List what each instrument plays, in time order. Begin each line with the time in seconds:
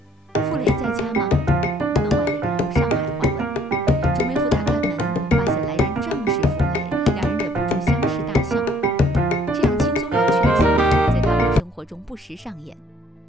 0.35 grand piano D#3 D#4, high bongo, high conga
0.51 high bongo, high conga
0.67 grand piano G3 G4, high bongo, high conga, claves
0.84 grand piano A#3 A#4, high conga
0.99 high bongo, high conga
1.15 grand piano G3 G4, high bongo, high conga, claves
1.31 grand piano D#4 D#5, high bongo, low bongo, high conga
1.47 grand piano F3 F4, high bongo, high conga
1.63 high bongo, high conga, claves
1.80 grand piano D4 D5, high bongo, high conga
1.95 grand piano G#3 G#4, high bongo, high conga
2.11 grand piano D4 D5, high conga
2.27 high bongo, high conga, claves
2.42 grand piano F3 F4, high bongo, high conga
2.59 high bongo, low bongo, high conga
2.75 grand piano A#3 A#4, high bongo, high conga, claves
2.91 grand piano D#3 D#4, high bongo, high conga
3.08 high bongo, high conga
3.22 grand piano G3 G4, high bongo, high conga, claves
3.39 grand piano A#3 A#4, high conga
3.56 high bongo, high conga
3.71 grand piano G3 G4, high bongo, high conga, claves
3.87 grand piano D#4 D#5, high bongo, low bongo, high conga
4.03 grand piano F3 F4, high bongo, high conga
4.20 high bongo, high conga, claves
4.35 grand piano D4 D5, high bongo, high conga
4.51 grand piano G#3 G#4, high bongo, high conga
4.66 grand piano D4 D5, low bongo, high conga
4.83 low bongo, high conga, claves
4.98 grand piano F3 F4, low bongo, high conga
5.15 low bongo, high conga
5.31 grand piano A#3 A#4, low bongo, high conga, claves
5.47 grand piano D#3 D#4, high bongo, high conga
5.63 high bongo, high conga
5.79 grand piano G3 G4, high bongo, high conga, claves
5.96 grand piano A#3 A#4, high conga
6.11 high bongo, high conga
6.27 grand piano G3 G4, high bongo, high conga, claves
6.43 grand piano D#4 D#5, high bongo, low bongo, high conga
6.59 grand piano F3 F4, high bongo, high conga
6.75 high bongo, high conga, claves
6.91 grand piano D4 D5, high bongo, high conga
7.06 grand piano G#3 G#4, high bongo, high conga
7.23 grand piano D4 D5, high conga
7.39 high bongo, high conga, claves
7.55 grand piano F3 F4, high bongo, high conga
7.71 high bongo, low bongo, high conga
7.87 grand piano A#3 A#4, high bongo, high conga, claves
8.02 grand piano D#3 D#4, high bongo, high conga
8.19 high bongo, high conga
8.35 grand piano G3 G4, high bongo, high conga, claves
8.51 grand piano A#3 A#4, high conga
8.67 high bongo, high conga
8.83 grand piano G3 G4, high bongo, high conga, claves
8.99 grand piano D#4 D#5, high bongo, low bongo, high conga
9.15 grand piano F3 F4, high bongo, high conga
9.31 high bongo, high conga, claves
9.47 grand piano D4 D5, high bongo, high conga
9.63 grand piano G#3 G#4, high bongo, high conga
9.80 grand piano D4 D5, high conga
9.96 high bongo, high conga, claves
10.11 grand piano F3 F4, tenor saxophone F3, trumpet A#4, high bongo, high conga
10.28 high bongo, low bongo, high conga
10.43 tenor saxophone G#3, grand piano A#3 A#4, trumpet C5, high bongo, high conga, claves
10.59 fingered electric bass D#2, grand piano D#3 D#4, tenor saxophone G3, high bongo, high conga
10.63 trumpet A#4
10.75 tenor saxophone D#3, grand piano G3 G4, trumpet G4, high bongo, high conga
10.91 high bongo, high conga, claves
11.07 fingered electric bass A#1, grand piano D#4 D#5, high conga
11.23 tenor saxophone D3, trumpet F4, high bongo, high conga
11.39 grand piano A#3 A#4, high bongo, high conga, claves
11.55 fingered electric bass G1, high bongo, low bongo, high conga